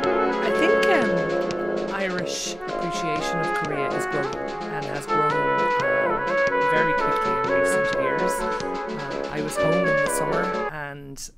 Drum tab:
SD |--oooooooooo--oooo|-oo-ooo-o-oo--o-oo|-oo-ooo-o-oo----oo|-oo-ooo-o-oo--o-oo|
BD |o-------o---o-----|o-------o---o-----|o-------o---o-----|o-------o---o-----|

SD |-ooooooooooo--ooo-|
BD |o-----------o-----|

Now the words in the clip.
I- I think um, Irish appreciation of Korea is growing and has grown um, very quickly in recent years. Uh, I was home in the summer, and